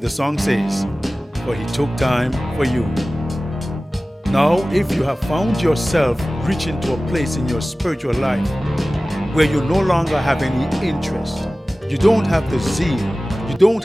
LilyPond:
<<
  \new Staff \with { instrumentName = "Overdriven electric guitar" } { \clef bass \time 6/8 \tempo 4. = 62 r8 g,8. d,8 r16 bes,4 | d,16 d,16 ees,2~ ees,16 r16 | r8 g,8. d,8 r16 bes,4 | d,16 d,16 ees,2~ ees,16 r16 |
r8 g,8 c16 d,8 ees,16 g,16 bes,16 a,8 | d,16 d,16 ees,2~ ees,16 r16 | r8 g,8 c16 d,8 ees,16 g,16 bes,16 a,8 | }
  \new Staff \with { instrumentName = "Fingered electric bass" } { \clef bass \time 6/8 r8 g,,8. d,,8 r16 bes,,4 | d,,16 d,,16 ees,,2~ ees,,16 r16 | r8 g,,8. d,,8 r16 bes,,4 | d,,16 d,,16 ees,,2~ ees,,16 r16 |
r8 g,,8 c,16 d,,8 ees,,16 g,,16 bes,,16 a,,8 | d,,16 d,,16 ees,,2~ ees,,16 r16 | r8 g,,8 c,16 d,,8 ees,,16 g,,16 bes,,16 a,,8 | }
  \new DrumStaff \with { instrumentName = "Drums" } \drummode { \time 6/8 <hh bd>8 <hh bd>8 hh8 <hh sn>8 <hh bd>8 hh8 | <hh bd>8 <hh bd>8 hh8 <hh sn>8 hh8 hh8 | <hh bd>8 <hh bd>8 hh8 <hh sn>8 <hh bd>8 hh8 | <hh bd>8 <hh bd>8 hh8 <hh sn>8 hh8 hh8 |
<hh bd>8 <hh bd>8 <hh bd>8 <hh sn>16 bd16 hh8 <hh bd>8 | <hh bd>8 hh8 hh8 <hh sn>8 hh8 hh8 | <hh bd>8 <hh bd>8 <hh bd>8 <hh sn>16 bd16 hh8 <hh bd>8 | }
>>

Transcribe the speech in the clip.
the song says, for he took time for you. Now, if you have found yourself reaching to a place in your spiritual life where you no longer have any interest, you don't have the zeal, you don't